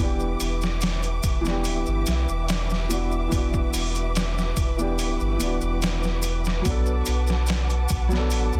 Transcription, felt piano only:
Already playing: E3
0.00 B3 D4
0.04 G4
1.41 E3 B3
1.47 D4 G4
2.88 E3 B3 D4
2.93 F#4
3.28 E3 B3
3.34 D4 F#4
4.77 E3 B3 D4
4.82 G4
5.36 E3 B3
5.42 D4 F#4
6.61 F#3 B3
6.68 D4 A4
8.08 F#3 B3
8.15 D4 A4

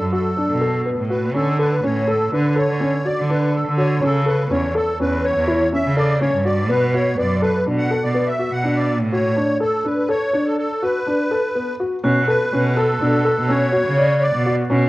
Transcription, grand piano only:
0.12 F#4
0.37 D4
0.61 A4
0.85 B3
1.10 F#4
1.34 C#4
1.59 A4
1.83 C#4
2.07 A4
2.32 D4
2.56 A4
2.80 C#4
3.05 F#4
3.29 D4
3.77 F#4
4.02 C#4
4.26 A4
4.50 C#4
4.75 A4
5.00 C#4
5.48 E4
5.72 C#4
5.97 A4
6.21 C#4
6.45 F#4
6.69 B3
6.94 F#4
7.18 B3
7.42 A4
7.66 D4
7.91 A4
8.15 B3
8.39 F#4
8.64 D4
9.12 F#4
9.36 D4
9.60 A4
9.84 D4
10.09 A4
10.33 D4
10.82 F#4
11.07 D4
11.31 A4
11.55 B3
11.80 F#4
12.04 C#4
12.28 A4
12.53 C#4
12.77 A4
13.01 D4
13.25 A4
13.49 C#4
13.72 F#4
13.98 D5
14.46 F#4
14.70 C#4

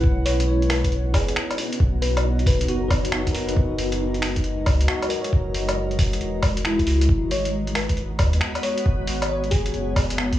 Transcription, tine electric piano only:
Already playing: B4
0.48 C#5
2.69 F#4
2.88 B4
3.02 C#5
3.14 F#4
3.33 A#4
3.47 B4
4.01 D#4
4.89 F#4
5.09 A#4
5.22 C#5
6.66 E4

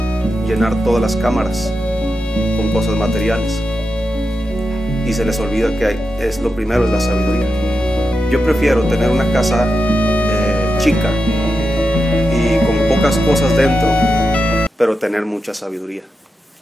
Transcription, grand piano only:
Already playing: B1 F#2 F#3 D#4 B4
0.24 A2
0.60 A3
0.95 F#3
1.30 C#4
1.65 C#5
2.01 C#4
2.36 A2
2.72 E3
3.07 A3
3.42 C#4
3.79 C#5
4.15 C#4
4.50 F#2
4.88 C#3
5.25 A3
5.62 C#4
5.99 C#5
6.36 C#4
6.75 B1
6.92 D#4 B4
7.11 F#3
7.27 D#4 B4
7.62 D#4 B4
7.80 F#2
7.96 D#4 B4
8.32 D#4 B4
8.52 F#3
8.67 D#4 B4
8.84 A1
9.00 F#4 C#5
9.18 F#3
9.36 F#4 C#5
9.72 F#4 C#5
9.89 A2
10.06 F#4 C#5
10.41 F#4 C#5
10.60 F#3
10.76 F#4 C#5
10.92 A1
11.09 E4 C#5
11.27 A3
11.45 E4 C#5
11.77 E4 C#5
11.94 E2
12.12 E4 C#5
12.45 E4 C#5
12.61 A3
12.79 E4 C#5
12.97 A1
13.14 E4 C#5
13.32 E2
13.49 E4 C#5
13.84 E4 C#5
14.02 A3
14.18 E4 C#5
14.52 E4 C#5

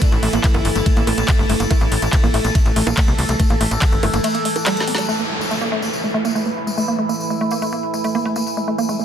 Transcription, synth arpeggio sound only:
0.12 A3
0.23 A3
0.33 A#3
0.44 A3
0.54 A#3
0.76 A3
0.86 A3
0.97 A#3
1.07 A3
1.18 A#3
1.39 A3
1.49 A3
1.60 A#3
1.71 A3
1.81 A#3
2.02 A3
2.13 A3
2.23 A#3
2.34 A3
2.45 A#3
2.66 A3
2.76 A3
2.87 A#3
2.97 A3
3.08 A#3
3.29 A3
3.40 A3
3.50 A#3
3.61 A3
3.71 A#3
3.92 A3
4.03 A3
4.14 A#3
4.24 A3
4.35 A#3
4.45 A3
4.56 A#4
4.66 G3
4.88 C4
4.98 G3
5.09 A3
5.19 A#3
5.40 A3
5.51 A3
5.61 A#3
5.72 A3
5.83 A#3
6.04 A3
6.14 A3
6.25 A#3
6.35 A3
6.46 A#3
6.67 A3
6.78 A3
6.88 A#3
6.99 A3
7.09 A#3
7.30 A3
7.41 A3
7.52 A#3
7.62 A3
7.73 A#3
7.94 A3
8.04 A3
8.15 A#3
8.26 A3
8.36 A#3
8.57 A3
8.68 A3
8.78 A#3
8.89 A3
9.00 A#3

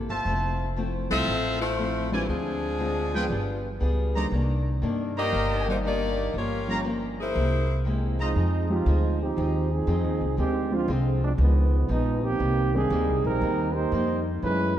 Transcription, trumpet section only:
0.09 F4 C5 E5 A5
2.12 F4 C5 D5 G#5
3.13 F4 G#4 B4 G5
4.15 D#4 C5 D5 A#5
5.17 D#4 A#4 C5 A#5
6.68 G4 C#5 F5 A#5
8.20 F4 C5 D#5 A#5

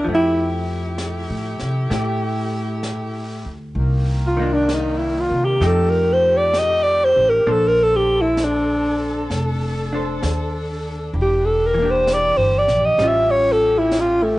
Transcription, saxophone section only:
Already playing: E4
0.07 A3 G4
3.76 D#3 A#3
5.61 D#3 A3 G4
7.44 D3 C4 A4
9.30 D4
11.13 E3 G4
12.99 F3 C#4

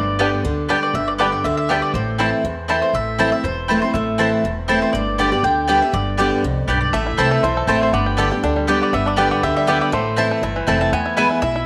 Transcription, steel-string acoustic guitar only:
Already playing: G2
0.19 D3 G3 B3 G4
0.45 D3
0.69 D3 G3 B3 G4
0.95 G2
1.20 D3 G3 B3 G4
1.45 D3
1.70 D3 G3 B3 G4
1.95 A2
2.19 E3 A3 C4 E4
2.45 E2
2.69 E3 A3 C4 E4
2.95 A2
3.19 E3 A3 C4 E4
3.32 C4 E4
3.45 E2
3.70 E3 A3 C4 E4
3.82 C4 E4
3.95 A2
4.19 E3 A3 C4 E4
4.45 E2
4.69 E3 A3 C4 E4
4.95 G2
5.19 D3 G3 B3 G4
5.32 B3 G4
5.44 D3
5.68 D3 G3 B3 G4
5.82 B3 G4
5.94 G2
6.18 D3 G3 B3 G4
6.44 F2
6.70 G2
6.94 A2
7.18 E3 A3 C4 E4
7.44 E2
7.68 E3 A3 C4 E4
7.94 G2
8.18 D3 G3 B3 G4
8.31 B3 G4
8.43 D3
8.68 D3 G3 B3 G4
8.94 G2
9.17 D3 G3 B3 G4
9.43 D3
9.67 D3 G3 B3 G4
9.92 A2
10.17 E3 A3 C4 E4
10.43 E2
10.67 E3 A3 C4 E4
10.93 E2
11.17 E3 G#3 B3 E4
11.42 B2

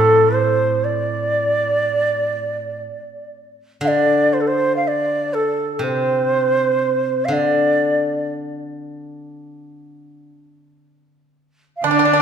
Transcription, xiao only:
Already playing: A4
0.34 C5
0.84 D5
3.84 D5 F5
4.33 C5
4.41 A4
4.47 C5
4.76 F5
4.84 D5 F5
5.34 A4
5.83 C5
7.25 F5
7.33 D5
11.77 F5
11.84 D5

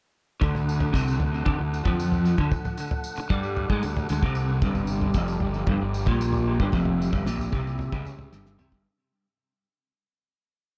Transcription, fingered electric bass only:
0.42 D2
0.94 C2
1.20 D2
1.46 D2
1.60 D2
1.85 F2
2.39 D2
3.18 muted fingered electric bass stroke
3.30 G2
3.70 G#2
3.84 D2
4.10 D2
4.22 C2
4.62 G1
5.14 F1
5.42 G1
5.67 G1
5.81 G1
6.07 A#1
6.60 G1
6.73 F1
7.13 G1
7.27 A#1
7.53 C2
7.93 C#2
8.33 G1
8.59 C2
8.72 G1

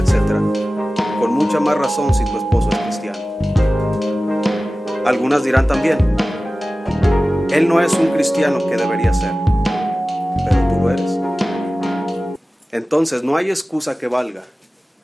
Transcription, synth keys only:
Already playing: C#4
0.07 G#3 D#4 G4 A#4 C5
0.76 G#3 D#4 G4 A#4 C5
1.39 G3 G#3 D#4 A#4 B4
1.49 C5
3.55 G#3 D#4 G4 A#4 C5
4.27 G#3 D#4 G4 A#4 C5
4.85 G#3 D#4 G4 A#4 B4
4.94 C5
5.72 G3 G#3 D#4 A#4 D#5 G#5
6.17 F5
6.45 G5
6.61 D#5 G#5
6.89 A#5
7.01 F#3 C#4 F4 G#4 A4
7.11 A#4
7.72 F#3 C#4 F4 G#4 C#5
8.34 F3 F#3 C#4 G#4 A#4
10.50 F#3 C#4 F4 G#4 A#4
11.21 F#3 C#4 F4 G#4 A#4
11.79 F#3 C#4 F4 G#4 A#4

